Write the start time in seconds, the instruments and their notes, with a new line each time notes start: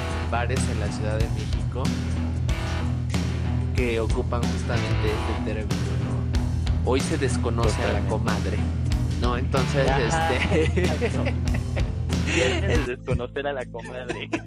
Already playing: picked electric bass E1, distorted electric guitar E2 B2 E3
0.23 picked electric bass E1, distorted electric guitar E2 B2
0.56 picked electric bass E1, distorted electric guitar E2 B2, snare, open hi-hat
0.88 picked electric bass E1, distorted electric guitar E2 B2
1.20 picked electric bass E1, distorted electric guitar E2 B2, kick, open hi-hat
1.38 snare
1.53 picked electric bass E1, distorted electric guitar E2 B2, kick
1.83 picked electric bass E1, distorted electric guitar E2 B2, snare, open hi-hat
2.16 picked electric bass E1, distorted electric guitar E2 B2
2.49 picked electric bass E1, distorted electric guitar E2 B2 E3, kick, open hi-hat
2.66 snare
2.81 picked electric bass E1, distorted electric guitar E2 B2
3.14 picked electric bass E1, distorted electric guitar E2 B2, snare, open hi-hat
3.45 picked electric bass E1, distorted electric guitar E2 B2
3.77 picked electric bass E1, distorted electric guitar E2 B2, kick, open hi-hat
4.09 picked electric bass E1, distorted electric guitar E2 B2, kick
4.40 picked electric bass E1, distorted electric guitar E2 B2, snare, open hi-hat
4.72 picked electric bass A1, distorted electric guitar A2 E3 A3, snare
4.91 floor tom
5.04 picked electric bass E1, distorted electric guitar E2 B2 E3, open hi-hat
5.38 picked electric bass E1, distorted electric guitar E2 B2
5.69 picked electric bass E1, distorted electric guitar E2 B2, snare, open hi-hat
6.01 picked electric bass E1, distorted electric guitar E2 B2
6.34 picked electric bass E1, distorted electric guitar E2 B2, kick, open hi-hat
6.66 picked electric bass E1, distorted electric guitar E2 B2, kick
6.98 picked electric bass E1, distorted electric guitar E2 B2, snare, open hi-hat
7.31 picked electric bass E1, distorted electric guitar E2 B2
7.62 picked electric bass E1, distorted electric guitar E2 B2 E3, kick, open hi-hat
7.81 snare
7.94 picked electric bass E1, distorted electric guitar E2 B2
8.26 picked electric bass E1, distorted electric guitar E2 B2, snare, open hi-hat
8.58 picked electric bass E1, distorted electric guitar E2 B2
8.91 picked electric bass E1, distorted electric guitar E2 B2, kick, open hi-hat
9.10 snare
9.23 picked electric bass E1, distorted electric guitar E2 B2, kick
9.53 picked electric bass D2, distorted electric guitar D3 A3 D4, snare, open hi-hat
9.86 picked electric bass D2, distorted electric guitar D3 A3 D4, kick
10.18 picked electric bass E1, distorted electric guitar E2 B2 E3, open hi-hat
10.50 picked electric bass E1, distorted electric guitar E2 B2
10.82 picked electric bass E1, distorted electric guitar E2 B2, snare, open hi-hat
11.14 picked electric bass E1, distorted electric guitar E2 B2
11.46 picked electric bass E1, distorted electric guitar E2 B2, kick, open hi-hat
11.78 picked electric bass E1, distorted electric guitar E2 B2, kick
12.10 picked electric bass E1, distorted electric guitar E2 B2, snare, open hi-hat
12.42 picked electric bass E1, distorted electric guitar E2 B2
12.74 picked electric bass E1, distorted electric guitar E2 B2 E3, kick, open hi-hat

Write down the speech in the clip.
bares en la Ciudad de México que ocupan justamente este término, ¿no? Hoy se desconoce a la comadre, ¿no? Entonces, este... Viernes de desconocer a la comadre.